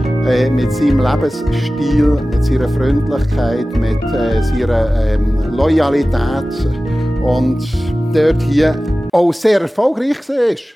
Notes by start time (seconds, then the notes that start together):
0.04 A#1 F3 A#3 D#4 G4 C#5
0.32 A#1 F3 A#3 D#4 G#4
0.61 G#1 C5
0.77 muted upright bass stroke
0.90 G#1
1.20 A#4
1.33 F3 A#3 D#4 F4
1.47 A#2
1.61 F3 A#3 D#4 A#4
1.75 muted upright bass stroke
1.91 A#1
2.04 A#1
2.18 A#1 F3 A#3 D#4 G#4
2.32 A#1
2.61 A#1
2.90 G#1
3.05 muted upright bass stroke
3.18 G#1
3.31 F3 A#3 D#4 G#4
3.73 G#1 C#5
4.02 G1 F3 A#3 D#4 F4 F5
4.30 F1 F3 A#3 D#4 G4 G5
4.59 F1 D#4
4.88 F1
5.15 F3 A#3 D#4 G#4
5.44 C2 F3 A#3 D#4 F4 G4
5.60 F2
5.72 F3 A#3 D#4 A#4
5.89 muted upright bass stroke
6.03 F1
6.16 F3 A#3 D#4 G#4
6.31 F1
6.46 muted upright bass stroke
6.57 A#1 F3 A#3 D#4 G#4
6.75 A#1
6.85 A#1 A#4
7.16 A#1
7.73 F2 F3 A#3 D#4 F4
7.88 A#2
8.17 muted upright bass stroke
8.29 A#1
8.58 A#1 F3 A#3 D#4 G#4
8.74 F3 A#3 D#4 G#4, muted upright bass stroke
8.88 G#1
9.03 A#1